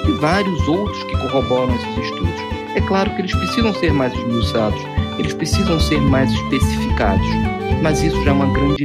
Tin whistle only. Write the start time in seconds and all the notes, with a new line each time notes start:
0.06 D6
0.21 C6
0.33 C6
0.47 B5
0.59 C6
0.74 B5
0.86 D6
0.90 C6
1.14 E6
1.30 D6
1.58 C6
1.70 B5
1.84 A5
1.97 C6
2.13 D6
2.24 A5
2.38 B5
2.51 A5
2.68 A5
2.81 B5
2.95 A5
3.07 F#5
3.33 E6
3.48 E6
3.53 D6
3.74 C6
3.88 B5
4.02 A5
4.14 C6
4.31 D6
4.45 D6
4.59 C6
4.70 B5
4.86 A5
4.99 D6
5.54 E6
5.68 E6
5.72 D6
5.96 C6
6.09 B5
6.24 A5
6.36 C6
6.52 D6
6.63 A5
6.79 B5
6.91 A5
7.07 A5
7.19 B5
7.32 A5
7.45 F#5
7.60 G5
7.72 A5
7.86 G5
8.14 B5
8.26 C6
8.41 B5
8.55 C6
8.70 D6